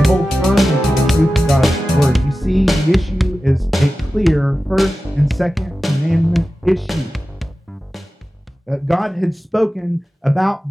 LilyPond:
<<
  \new Staff \with { instrumentName = "Soft synth lead" } { \time 4/4 \key c \major \tempo 4 = 114 g'4 a'8 gis'2 r8 | r1 | r1 | r1 |
r1 | }
  \new Staff \with { instrumentName = "Analog synth pad" } { \time 4/4 \key c \major << { <g c' g'>2 <gis b gis'>2 | r1 | r1 | r1 |
r1 | } \\ { e1 | r1 | r1 | r1 |
r1 | } >> }
  \new Staff \with { instrumentName = "Analog synth bass" } { \clef bass \time 4/4 \key c \major c,16 r16 c,16 c,16 c,16 r16 c,16 c,16 e,,16 r16 e,16 e,,16 e,,16 r16 e,16 e,16 | f,,16 r16 f,,16 f,,16 f,,16 r16 f,,16 f,,16 f,,16 r16 f,16 f,,16 f,16 r16 f,,16 f,,16 | g,,16 r16 g,,16 g,,16 g,,16 r16 g,,16 g,,16 g,,16 r16 g,16 g,,16 g,16 r16 g,,16 g,,16 | g,,16 r16 g,,16 g,,16 g,,16 r16 g,,16 g,,16 g,,16 r16 g,16 g,,16 g,16 r16 g,,16 g,,16 |
c,16 r16 c,16 c,16 c,16 r16 c,16 c,16 c,16 r16 g,,16 c,16 g,,16 r16 c,16 c,16 | }
  \new DrumStaff \with { instrumentName = "Drums" } \drummode { \time 4/4 <hh bd>8 hh16 hh16 <hh sn>8 hh16 hh16 <hh bd>8 <hh bd>16 hh16 <hh sn>8 hh16 hh16 | bd4 sn8 bd8 bd4 sn8 bd8 | bd4 sn4 bd8 bd8 sn4 | bd4 sn8 bd8 bd4 sn8 bd8 |
bd4 sn8 bd8 bd8 bd8 sn4 | }
>>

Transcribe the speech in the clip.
hold firmly to the truth of God's word. You see, the issue is a clear first and second commandment issue. Uh, God had spoken about